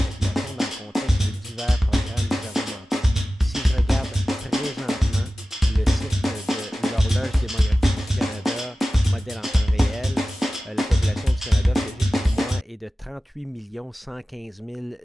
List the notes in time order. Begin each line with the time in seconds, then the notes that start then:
0.10 closed hi-hat, shekere
0.22 snare, closed hi-hat, shekere
0.36 snare
0.47 closed hi-hat, shekere
0.59 snare, closed hi-hat, shekere
0.71 closed hi-hat, shekere
0.95 snare, closed hi-hat, shekere
1.08 kick, snare, closed hi-hat, shekere
1.20 closed hi-hat, shekere
1.34 closed hi-hat
1.45 closed hi-hat, shekere
1.58 closed hi-hat, shekere
1.68 kick, closed hi-hat, shekere
1.82 kick
1.93 kick, snare, closed hi-hat, shekere
2.06 closed hi-hat, shekere
2.17 closed hi-hat, shekere
2.31 snare, closed hi-hat
2.42 open hi-hat, shekere
2.55 snare, closed hi-hat, shekere
2.66 snare, closed hi-hat, shekere
2.91 snare, closed hi-hat, shekere
3.04 kick, closed hi-hat, shekere
3.16 closed hi-hat, shekere
3.40 kick, closed hi-hat, shekere
3.55 snare, shekere
3.65 kick, closed hi-hat, shekere
3.78 kick
3.89 kick, snare, closed hi-hat, shekere
4.03 snare, closed hi-hat, shekere
4.14 closed hi-hat, shekere
4.28 snare
4.39 closed hi-hat, shekere
4.52 snare, closed hi-hat, shekere
4.63 snare, closed hi-hat, shekere
4.77 snare
4.88 snare, closed hi-hat, shekere
5.02 kick, snare, closed hi-hat, shekere
5.13 closed hi-hat, shekere
5.26 closed hi-hat
5.38 closed hi-hat, shekere
5.51 closed hi-hat, shekere
5.62 kick, closed hi-hat, shekere
5.76 kick
5.86 kick, snare, closed hi-hat, shekere
6.00 snare, closed hi-hat, shekere
6.10 closed hi-hat, shekere
6.24 snare, closed hi-hat
6.35 open hi-hat, shekere
6.48 snare, closed hi-hat, shekere
6.59 closed hi-hat, shekere
6.72 snare
6.83 snare, closed hi-hat, shekere
6.97 kick, closed hi-hat, shekere
7.09 closed hi-hat, shekere
7.23 snare
7.33 kick, snare, closed hi-hat, shekere
7.49 shekere
7.58 kick, closed hi-hat, shekere
7.72 kick
7.83 kick, snare, closed hi-hat, shekere
7.97 snare, closed hi-hat, shekere
8.07 closed hi-hat, shekere
8.21 snare
8.32 closed hi-hat, shekere
8.45 snare, closed hi-hat, shekere
8.56 closed hi-hat, shekere
8.81 snare, closed hi-hat, shekere
8.93 kick, snare, closed hi-hat, shekere
9.05 closed hi-hat, shekere
9.18 closed hi-hat
9.30 closed hi-hat, shekere
9.43 snare, closed hi-hat, shekere
9.54 kick, closed hi-hat, shekere
9.68 kick
9.79 kick, snare, closed hi-hat, shekere
9.93 closed hi-hat, shekere
10.04 closed hi-hat, shekere
10.16 snare, closed hi-hat
10.28 open hi-hat, shekere
10.41 snare, closed hi-hat, shekere
10.53 closed hi-hat, shekere
10.78 snare, closed hi-hat, shekere
10.91 kick, snare, closed hi-hat, shekere
11.02 closed hi-hat, shekere
11.16 snare
11.26 kick, closed hi-hat, shekere
11.41 shekere
11.51 kick, closed hi-hat, shekere
11.65 kick
11.75 snare, closed hi-hat, shekere
11.88 closed hi-hat
12.00 closed hi-hat, shekere
12.14 snare
12.25 kick, open hi-hat, shekere
12.38 snare, closed hi-hat
12.49 closed hi-hat, shekere